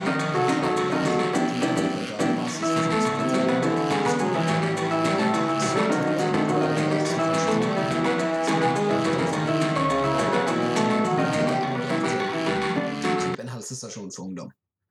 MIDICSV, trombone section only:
0, 0, Header, 1, 2, 480
1, 0, Start_track
1, 0, Key_signature, 1, "minor"
1, 0, Tempo, 285442
1, 330, Time_signature, 4, 2, 24, 8
1, 22448, End_track
2, 0, Start_track
2, 0, Title_t, "Trombone section"
2, 0, Program_c, 0, 61
2, 4195, Note_on_c, 0, 52, 81
2, 5022, Note_off_c, 0, 52, 0
2, 5081, Note_on_c, 0, 52, 61
2, 5132, Note_on_c, 0, 50, 80
2, 5137, Note_off_c, 0, 52, 0
2, 5366, Note_on_c, 0, 48, 88
2, 5373, Note_off_c, 0, 50, 0
2, 6064, Note_on_c, 0, 50, 89
2, 6090, Note_off_c, 0, 48, 0
2, 6972, Note_off_c, 0, 50, 0
2, 7046, Note_on_c, 0, 54, 91
2, 7290, Note_off_c, 0, 54, 0
2, 7302, Note_on_c, 0, 52, 102
2, 7995, Note_off_c, 0, 52, 0
2, 8015, Note_on_c, 0, 52, 87
2, 8461, Note_off_c, 0, 52, 0
2, 8487, Note_on_c, 0, 55, 95
2, 8971, Note_off_c, 0, 55, 0
2, 8977, Note_on_c, 0, 52, 88
2, 9450, Note_on_c, 0, 55, 96
2, 9456, Note_off_c, 0, 52, 0
2, 9683, Note_off_c, 0, 55, 0
2, 9703, Note_on_c, 0, 55, 91
2, 9809, Note_off_c, 0, 55, 0
2, 9928, Note_on_c, 0, 54, 92
2, 10377, Note_off_c, 0, 54, 0
2, 10391, Note_on_c, 0, 51, 96
2, 11351, Note_off_c, 0, 51, 0
2, 11371, Note_on_c, 0, 51, 95
2, 11819, Note_off_c, 0, 51, 0
2, 11846, Note_on_c, 0, 52, 100
2, 12805, Note_on_c, 0, 55, 96
2, 12810, Note_off_c, 0, 52, 0
2, 13020, Note_off_c, 0, 55, 0
2, 13040, Note_on_c, 0, 55, 98
2, 13151, Note_off_c, 0, 55, 0
2, 13297, Note_on_c, 0, 52, 95
2, 13742, Note_off_c, 0, 52, 0
2, 13772, Note_on_c, 0, 52, 102
2, 14219, Note_off_c, 0, 52, 0
2, 14245, Note_on_c, 0, 52, 106
2, 14695, Note_off_c, 0, 52, 0
2, 14720, Note_on_c, 0, 56, 99
2, 14967, Note_off_c, 0, 56, 0
2, 15206, Note_on_c, 0, 52, 96
2, 15413, Note_off_c, 0, 52, 0
2, 15433, Note_on_c, 0, 52, 98
2, 15657, Note_on_c, 0, 51, 92
2, 15665, Note_off_c, 0, 52, 0
2, 16622, Note_on_c, 0, 49, 101
2, 16634, Note_off_c, 0, 51, 0
2, 17596, Note_off_c, 0, 49, 0
2, 17600, Note_on_c, 0, 47, 88
2, 18565, Note_off_c, 0, 47, 0
2, 18592, Note_on_c, 0, 51, 90
2, 19251, Note_off_c, 0, 51, 0
2, 22448, End_track
0, 0, End_of_file